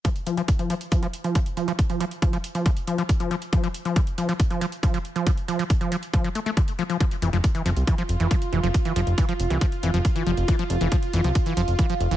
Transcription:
<<
  \new Staff \with { instrumentName = "Ambient pad" } { \time 4/4 \tempo 4 = 138 r1 | r1 | r1 | r1 |
f'1~ | f'1~ | f'1 | }
  \new Staff \with { instrumentName = "Acid bass" } { \clef bass \time 4/4 f16 r16 f16 f16 r16 f16 f16 r16 f16 f16 r16 f16 f16 r16 f16 f16 | r16 f16 f16 r16 f16 f16 r16 f16 f16 r16 f16 f16 r16 f16 f16 r16 | f16 f16 r16 f16 f16 r16 f16 f16 r16 f16 f16 r16 f16 f16 r16 f16 | f16 r16 f16 f16 r16 f16 f16 r16 f16 f16 a16 a16 f16 r16 f16 f16 |
f16 r16 e16 f16 r16 e16 f16 r16 e16 f16 r16 e16 f16 r16 e16 f16 | r16 e16 f16 r16 e16 f16 r16 e16 f16 r16 e16 f16 r16 e16 f16 r16 | e16 f16 r16 e16 f16 r16 e16 f16 r16 e16 f16 r16 e16 f16 r16 e16 | }
  \new Staff \with { instrumentName = "Analog synth bass" } { \clef bass \time 4/4 r1 | r1 | r1 | r1 |
r8 f,,16 f,,16 r8 f,,16 c,16 r8 f,,16 f,,16 r8 f,,16 f,,16 | r8 f,,16 f,,16 r8 f,,16 c,16 r8 f,,16 f,,16 r8 f,,16 f,,16 | r8 f,,16 f,,16 r8 f,,16 c,16 r8 f,,16 f,,16 r8 f,,16 f,,16 | }
  \new DrumStaff \with { instrumentName = "Drums" } \drummode { \time 4/4 <hh bd>16 hh16 hh16 hh16 <hh bd>16 hh16 hh16 hh16 <hh bd>16 hh16 hh16 hh16 <hh bd>16 hh16 hh16 hh16 | <hh bd>16 hh16 hh16 hh16 <hh bd>16 hh16 hh16 hh16 <hh bd>16 hh16 hh16 hh16 <hh bd>16 hh16 hh16 hh16 | <hh bd>16 hh16 hh16 hh16 <hh bd>16 hh16 hh16 hh16 <hh bd>16 hh16 hh16 hh16 <hh bd>16 hh16 hh16 hh16 | <hh bd>16 hh16 hh16 hh16 <hh bd>16 hh16 hh16 hh16 <hh bd>16 hh16 hh16 hh16 <hh bd>16 hh16 hh16 hh16 |
<hh bd>16 hh16 hh16 hh16 <hh bd>16 hh16 hh16 hh16 <hh bd>16 hh16 hh16 hh16 <hh bd>16 hh16 hh16 hh16 | <hh bd>16 hh16 hh16 hh16 <hh bd>16 hh16 hh16 hh16 <hh bd>16 hh16 hh16 hh16 <hh bd>16 hh16 hh16 hh16 | <hh bd>16 hh16 hh16 hh16 <hh bd>16 hh16 hh16 hh16 <hh bd>16 hh16 hh16 hh16 <hh bd>16 hh16 hh16 hh16 | }
>>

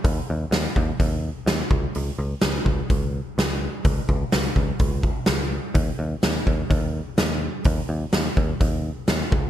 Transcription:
<<
  \new Staff \with { instrumentName = "Picked electric bass" } { \clef bass \time 4/4 \key des \mixolydian \tempo 4 = 126 ees,8 ees,8 ees,8 ees,8 ees,4 ees,8 des,8 | des,8 des,8 des,8 des,8 des,4 des,4 | des,8 des,8 des,8 des,8 des,4 des,4 | ees,8 ees,8 ees,8 ees,8 ees,4 ees,4 |
ees,8 ees,8 ees,8 ees,8 ees,4 ees,8 des,8 | }
  \new DrumStaff \with { instrumentName = "Drums" } \drummode { \time 4/4 <hho bd>4 <hho sn>8 bd8 <hho bd>4 <hho sn>8 bd8 | hho4 <hho sn>8 bd8 <hho bd>4 <hho sn>4 | <hho bd>8 bd8 <hho sn>8 bd8 <hho bd>8 bd8 <hho sn>4 | <hho bd>4 <hho sn>8 bd8 <hho bd>4 <hho sn>4 |
<hho bd>4 <hho sn>8 bd8 <hho bd>4 <hho sn>8 bd8 | }
>>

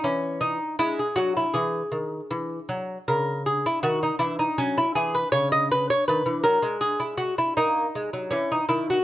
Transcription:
<<
  \new Staff \with { instrumentName = "Lute" } { \time 4/4 \key e \major \tempo 4 = 80 cis'8 dis'8 e'16 gis'16 fis'16 e'16 gis'2 | \key fis \mixolydian ais'8 gis'16 e'16 fis'16 dis'16 e'16 dis'16 cis'16 e'16 gis'16 b'16 cis''16 dis''16 b'16 cis''16 | b'8 ais'8 gis'16 e'16 fis'16 e'16 dis'4 cis'16 dis'16 e'16 fis'16 | }
  \new Staff \with { instrumentName = "Lute" } { \clef bass \time 4/4 \key e \major e4 gis8 fis8 e8 dis8 e8 fis8 | \key fis \mixolydian cis4 dis8 e8 fis8 e8 cis4 | dis16 e16 fis16 gis4~ gis16 ais8 gis16 fis16 e8 dis8 | }
>>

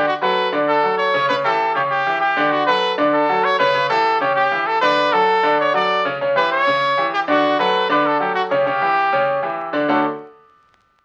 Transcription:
<<
  \new Staff \with { instrumentName = "Trumpet" } { \time 4/4 \key d \major \tempo 4 = 195 fis'8 b'4 r8 a'4 cis''4 | b'8 a'4 g'8 g'4 g'4 | fis'8 b'4 r8 a'4 cis''8 b'8~ | b'8 a'4 g'8 g'4 a'8 b'8~ |
b'8 a'4. cis''8 d''4 r8 | r8 b'8 cis''2 g'8 fis'8~ | fis'8 b'4 b'8 a'8 g'8 fis'8 g'8~ | g'2. r4 |
r1 | }
  \new Staff \with { instrumentName = "Grand piano" } { \time 4/4 \key d \major r8 <fis fis' a'>4 <d d' d''>4 <fis fis' a'>4 <cis cis' cis''>8 | <cis cis' cis''>8 <e e' g'>4 <cis cis' cis''>4 <e e' g'>4 <d d' d''>8~ | <d d' d''>8 <fis fis' a'>4 <d d' d''>4 <fis fis' a'>4 <cis cis' cis''>8 | <cis cis' cis''>8 <e e' g'>4 <cis cis' cis''>4 <e e' g'>4 <d d' d''>8~ |
<d d' d''>8 <fis fis' a'>4 <d d' d''>4 <fis fis' a'>4 <cis cis' cis''>8 | <cis cis' cis''>8 <e e' g'>4 <cis cis' cis''>4 <e e' g'>4 <d d' d''>8~ | <d d' d''>8 <fis fis' a'>4 <d d' d''>4 <fis fis' a'>4 <cis cis' cis''>8 | <cis cis' cis''>8 <e e' g'>4 <cis cis' cis''>4 <e e' g'>4 <d d' d''>8 |
<d a cis' d' fis' a'>8 r2. r8 | }
>>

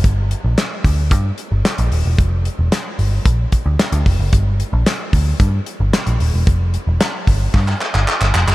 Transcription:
<<
  \new Staff \with { instrumentName = "Picked electric bass" } { \clef bass \time 4/4 \key g \dorian \tempo 4 = 112 g,,8. bes,,16 r8 d,8 g,8 r16 g,,16 r16 bes,,16 ees,,16 e,,16 | f,,8. e,,16 r8 g,,8 bes,,8 r16 d,16 r16 d,16 f,,16 fis,,16 | g,,8. bes,,16 r8 d,8 g,8 r16 g,,16 r16 bes,,16 ees,,16 e,,16 | f,,8. e,,16 r8 g,,8 g,8 r16 g,,16 r16 g,,16 f,,16 fis,,16 | }
  \new DrumStaff \with { instrumentName = "Drums" } \drummode { \time 4/4 <hh bd>8 hh8 <hc hh sn>8 <hho bd>8 <hh bd>8 hh8 <hc hh sn>16 hh16 hho8 | <hh bd>8 hh8 <hc hh sn>8 hho8 <hh bd>8 <hh bd>8 <hc hh sn>16 hh16 <hho bd>8 | <hh bd>8 hh8 <hc hh sn>8 <hho bd>8 <hh bd>8 hh8 <hc hh sn>16 hh16 hho8 | <hh bd>8 hh8 <hc hh sn>8 <hho bd>8 <hc bd>16 hc16 hc16 hc16 hc16 hc16 hc16 hc16 | }
>>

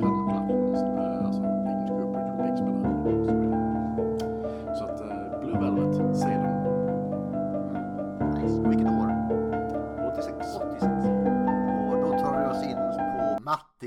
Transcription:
<<
  \new Staff \with { instrumentName = "Felt piano" } { \time 6/8 \key d \dorian \tempo 4. = 45 << { b''8 r2 r8 | r8. g''16 r2 | r8. g''16 r2 | r8. g''16 r2 |
r8. a''16 r2 | } \\ { r16 <e'' g''>16 b'16 <e'' g''>16 <e'' g''>16 g,16 e''16 <e'' g''>16 b'16 <e'' g''>16 <e'' g''>16 r16 | f''16 a'16 f''8 f''16 a'16 f''16 d''16 e''16 d''16 f''16 d''16 | f''16 b'16 f''8 f''16 b'16 f''16 d''16 e''16 d''16 f''16 d''16 | f''16 a'16 f''8 f''16 a'16 f''16 d''16 e''16 d''16 f''16 d''16 |
g''16 b'16 g''8 g''16 b'16 g''16 e''16 f''16 e''16 g''16 e''16 | } >> }
  \new Staff \with { instrumentName = "Felt piano" } { \clef bass \time 6/8 \key d \dorian c,16 g,16 b8 r4. b16 g,16 | d,16 a,16 a8 r2 | <g,, g,>16 d16 b8 r2 | d,16 a,16 a8 r2 |
c,16 g,16 b8 r2 | }
>>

